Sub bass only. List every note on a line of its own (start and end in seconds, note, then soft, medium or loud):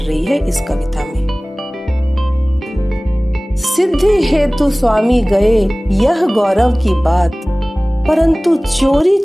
0.00 0.23 D1 loud
0.41 0.62 F1 loud
0.70 1.02 E1 loud
1.15 1.36 G1 medium
1.88 2.58 C2 loud
2.76 2.97 G1 medium
3.05 3.37 A1 loud
3.50 3.60 G1 medium
3.94 4.15 E1 medium
4.23 4.93 D1 loud
5.11 5.32 F1 loud
5.41 5.73 E1 loud
5.85 6.06 G1 medium
6.58 7.29 C2 loud
7.47 7.68 G1 medium
7.76 8.08 A1 loud
8.21 8.31 G1 medium
8.64 8.85 E1 medium
8.94 9.01 D1 loud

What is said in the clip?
रही है इस कविता में। सिद्धि हेतु स्वामी गए यह गौरव की बात, परंतु चोरी